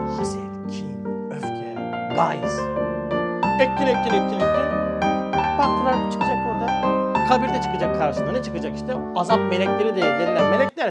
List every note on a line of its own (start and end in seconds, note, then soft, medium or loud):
0.00 0.19 D2 medium
0.00 0.16 F#3 soft
0.00 0.17 C4 soft
0.00 0.17 D4 soft
0.00 0.20 A4 medium
0.18 0.62 G2 soft
0.18 1.05 G4 medium
0.63 1.02 G3 soft
0.63 1.02 A#3 soft
0.63 1.02 D4 soft
1.05 1.40 G3 soft
1.05 1.40 A#3 soft
1.05 1.40 D4 soft
1.05 1.43 A#4 medium
1.43 1.76 A#2 medium
1.43 1.77 G5 medium
1.76 2.08 F3 soft
1.76 2.08 A#3 soft
1.76 2.08 D4 soft
1.76 1.91 F5 medium
1.93 2.09 F5 medium
2.10 2.40 F3 medium
2.10 2.40 A#3 medium
2.10 2.40 D4 medium
2.10 2.43 F5 medium
2.43 2.76 D2 medium
2.43 2.59 D5 medium
2.58 2.76 C5 medium
2.76 3.08 F3 soft
2.76 3.08 A#3 soft
2.76 3.09 D4 soft
2.76 3.09 D5 medium
3.11 3.41 F3 medium
3.11 3.41 A#3 medium
3.11 3.41 D4 medium
3.11 3.44 D5 medium
3.43 3.76 C2 medium
3.43 3.77 A5 loud
3.77 4.07 G3 soft
3.77 4.07 C4 soft
3.77 4.07 D#4 medium
3.77 3.93 G5 medium
3.94 4.08 G5 loud
4.10 4.37 G3 medium
4.10 4.37 C4 medium
4.10 4.38 D#4 medium
4.10 4.40 G5 loud
4.40 4.70 D#2 medium
4.40 4.55 D#5 loud
4.54 4.71 D5 medium
4.71 5.00 G3 soft
4.71 5.00 C4 medium
4.71 5.00 D#4 medium
4.71 5.02 D#5 medium
5.02 5.30 G3 medium
5.02 5.31 C4 medium
5.02 5.31 D#4 medium
5.02 5.18 G5 loud
5.33 5.63 D#2 medium
5.33 5.39 G5 loud
5.38 5.45 A5 medium
5.44 5.63 G5 loud
5.63 5.90 G3 soft
5.63 5.90 A#3 soft
5.63 5.90 D#4 medium
5.63 5.93 C6 loud
5.92 6.19 G3 medium
5.92 6.19 A#3 medium
5.92 6.20 D#4 medium
5.92 6.22 A#5 medium
6.21 6.52 C2 medium
6.21 6.69 A5 loud
6.52 6.81 G3 soft
6.52 6.81 C4 soft
6.52 6.82 D#4 medium
6.68 6.84 G5 medium
6.83 7.12 G3 medium
6.83 7.12 C4 medium
6.83 7.12 D#4 medium
6.83 7.14 C5 medium
7.15 7.47 D2 medium
7.15 7.47 A5 loud
7.47 7.78 F#3 soft
7.47 7.78 A3 soft
7.47 7.79 D4 soft
7.47 7.62 F#5 medium
7.64 7.81 F#5 medium
7.81 8.16 D#2 medium
7.81 8.14 G3 soft
7.81 8.15 C4 soft
7.81 8.15 G4 soft
7.81 8.17 D#5 medium
8.17 8.55 D2 medium
8.17 9.13 D5 medium
8.56 8.90 A3 soft
8.56 8.91 D4 soft
8.56 8.91 F#4 soft
8.95 9.28 A3 soft
8.95 9.28 D4 soft
8.95 9.28 F#4 medium
9.29 9.65 G2 medium
9.29 9.64 G4 medium
9.29 9.66 A#4 medium
9.66 9.99 A#3 medium
9.66 9.99 D4 medium
9.66 10.00 G4 medium
9.66 10.01 D5 medium
9.66 10.03 G5 medium
10.02 10.34 A#3 medium
10.02 10.35 D4 medium
10.02 10.35 G4 medium
10.02 10.25 D5 medium
10.02 10.26 F5 loud
10.26 10.38 D#5 medium
10.39 10.69 G2 medium
10.39 10.69 A4 medium
10.39 10.69 D5 loud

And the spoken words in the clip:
haset, kin, öfke, gayz. Ektin, ektin, ektin, ektin. Baktılar çıkacak orada. Kabirde çıkacak karşına. Ne çıkacak işte? Azap melekleri de denilen melekler